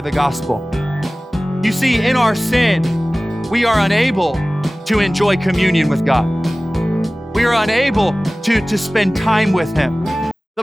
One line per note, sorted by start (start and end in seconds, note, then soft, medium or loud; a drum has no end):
0.00 0.11 E1 medium
0.00 1.30 E3 medium
0.00 1.30 G3 medium
0.00 1.30 B3 medium
0.00 1.31 G4 medium
0.00 1.31 B4 medium
0.12 0.41 E1 medium
0.12 0.41 E2 medium
0.12 0.41 B2 loud
0.12 0.42 E3 loud
0.12 kick loud
0.12 closed hi-hat medium
0.12 tambourine loud
0.42 0.71 E1 medium
0.42 0.66 E2 medium
0.42 0.67 B2 medium
0.42 closed hi-hat medium
0.72 1.01 G1 medium
0.72 1.02 G2 medium
0.72 1.02 D3 loud
0.72 1.03 G3 loud
0.72 kick loud
0.72 closed hi-hat medium
1.03 muted clean electric guitar stroke medium
1.03 muted picked electric bass stroke soft
1.03 snare loud
1.03 closed hi-hat medium
1.03 tambourine medium
1.19 tambourine soft
1.33 1.89 F#1 medium
1.33 1.92 F#2 medium
1.33 1.93 C#3 medium
1.33 1.92 F#3 medium
1.33 1.93 F#3 loud
1.33 1.93 C#4 medium
1.33 1.93 F#4 medium
1.33 1.93 F#5 medium
1.33 kick loud
1.33 closed hi-hat medium
1.63 closed hi-hat medium
1.93 2.50 A1 medium
1.93 2.53 A2 medium
1.93 2.53 E3 medium
1.93 2.53 A3 medium
1.93 2.53 A3 loud
1.93 2.53 E4 medium
1.93 2.53 A4 medium
1.93 kick medium
1.93 closed hi-hat medium
1.93 tambourine medium
2.24 closed hi-hat medium
2.24 tambourine soft
2.53 3.10 E1 medium
2.53 3.13 E2 medium
2.53 3.12 B2 loud
2.53 4.92 E3 medium
2.53 3.13 E3 loud
2.53 4.92 G3 medium
2.53 4.92 B3 medium
2.53 4.92 G4 medium
2.53 4.92 B4 medium
2.53 kick loud
2.53 closed hi-hat medium
2.53 tambourine soft
2.84 snare loud
2.84 closed hi-hat medium
2.84 tambourine medium
2.98 tambourine soft
3.13 3.42 A1 medium
3.13 3.43 A2 medium
3.13 3.43 E3 medium
3.13 3.43 A3 loud
3.13 kick loud
3.13 closed hi-hat medium
3.30 tambourine soft
3.44 3.72 E1 medium
3.44 3.68 E2 medium
3.44 3.68 B2 medium
3.44 closed hi-hat medium
3.44 tambourine soft
3.60 tambourine soft
3.74 4.02 E1 medium
3.74 4.03 E2 medium
3.74 4.03 B2 medium
3.74 4.04 E3 loud
3.74 kick loud
3.74 closed hi-hat loud
3.74 tambourine medium
4.04 4.32 E1 medium
4.04 4.29 E2 medium
4.04 4.29 B2 medium
4.04 closed hi-hat medium
4.34 4.62 G1 medium
4.34 4.64 G2 medium
4.34 4.64 D3 medium
4.34 4.64 G3 loud
4.34 kick loud
4.34 closed hi-hat medium
4.64 muted picked electric bass stroke soft
4.64 muted clean electric guitar stroke medium
4.64 snare loud
4.64 closed hi-hat medium
4.64 tambourine medium
4.80 tambourine soft
4.94 5.50 F#1 medium
4.94 5.54 F#2 medium
4.94 5.54 C#3 medium
4.94 5.54 F#3 medium
4.94 5.54 C#4 medium
4.94 5.54 F#4 medium
4.94 5.54 F#5 medium
4.94 kick loud
4.94 closed hi-hat medium
5.24 closed hi-hat medium
5.54 6.11 A1 medium
5.54 6.14 A2 medium
5.54 6.14 E3 medium
5.54 6.15 A3 medium
5.54 6.14 A3 loud
5.54 6.14 E4 medium
5.54 6.15 A4 medium
5.54 kick loud
5.54 closed hi-hat medium
5.54 tambourine medium
5.84 closed hi-hat medium
6.14 6.71 E1 medium
6.14 6.74 E2 medium
6.14 6.74 B2 loud
6.14 8.53 E3 medium
6.14 6.74 E3 loud
6.14 8.53 G3 medium
6.14 8.53 B3 medium
6.14 8.53 G4 medium
6.14 8.53 B4 medium
6.14 kick loud
6.14 closed hi-hat medium
6.44 snare loud
6.44 closed hi-hat medium
6.44 tambourine medium
6.60 tambourine soft
6.74 7.03 A1 loud
6.74 7.04 A2 medium
6.74 7.04 E3 medium
6.74 7.04 A3 loud
6.74 kick loud
6.74 closed hi-hat medium
7.04 7.33 E1 medium
7.04 7.29 E2 medium
7.04 closed hi-hat medium
7.35 7.63 E1 medium
7.35 7.64 E2 medium
7.35 7.65 B2 medium
7.35 7.65 E3 loud
7.35 kick loud
7.35 closed hi-hat medium
7.35 tambourine medium
7.64 7.93 E1 medium
7.64 7.89 E2 medium
7.64 7.90 B2 medium
7.64 closed hi-hat medium
7.94 8.23 G1 medium
7.94 8.24 G2 medium
7.94 8.25 D3 medium
7.94 8.25 G3 loud
7.94 kick loud
7.94 closed hi-hat medium
8.25 muted clean electric guitar stroke medium
8.25 muted picked electric bass stroke soft
8.25 snare loud
8.25 closed hi-hat medium
8.25 tambourine medium
8.41 tambourine soft
8.54 9.11 F#1 medium
8.54 9.14 F#2 medium
8.54 9.14 C#3 medium
8.54 9.15 C#3 medium
8.54 9.15 F#3 medium
8.54 9.16 F#3 medium
8.54 9.16 C#4 medium
8.54 9.16 F#4 medium
8.54 9.16 F#5 medium
8.54 kick loud
8.54 closed hi-hat medium
8.85 closed hi-hat medium
9.14 9.72 A1 medium
9.14 9.74 A2 medium
9.14 9.75 E3 medium
9.14 9.75 A3 loud
9.14 10.05 E4 medium
9.14 9.76 A4 medium
9.14 10.05 E5 medium
9.14 kick loud
9.14 closed hi-hat medium
9.14 tambourine medium
9.46 closed hi-hat medium
9.75 10.04 E1 medium
9.75 10.04 E2 medium
9.75 10.06 B2 medium
9.75 10.06 E3 loud
9.75 10.06 G3 medium
9.75 10.06 B3 medium
9.75 10.06 B4 medium
9.75 kick loud
9.75 closed hi-hat medium
10.06 10.31 D2 medium
10.06 10.31 D3 medium
10.06 10.31 A3 medium
10.06 10.31 D4 medium
10.06 10.31 A4 medium
10.06 10.31 D5 medium
10.06 10.31 A5 loud
10.06 snare medium
10.06 tambourine loud
10.22 snare medium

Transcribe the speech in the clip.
the gospel. You see, in our sin, we are unable to enjoy communion with God. We are unable to, to spend time with Him. The